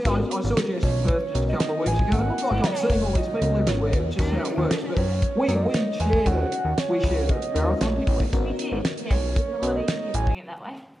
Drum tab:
HH |x-x-x-o-x-x-x-x-|x-x-xxo-x-x-x-x-|x-x-x-o-x-x-x-x-|x-x-x-o-xxx-x-o-|
SD |----o-------o---|----o-------o---|----o-------o---|----o-------o---|
BD |o-----o-o------o|o-----o-o-----o-|o-----o-o------o|o-----o-o-----oo|

HH |x-x-xxo-x-x-x-x-|
SD |----o-------o---|
BD |o-----o-o------o|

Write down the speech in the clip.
you. I, I saw Jess in Perth just a couple of weeks ago. It looked like I'm seeing all these people everywhere. It's just how it works. But we we shared a we shared a marathon, didn't we? We did, yes. It was a lot easier doing it that way.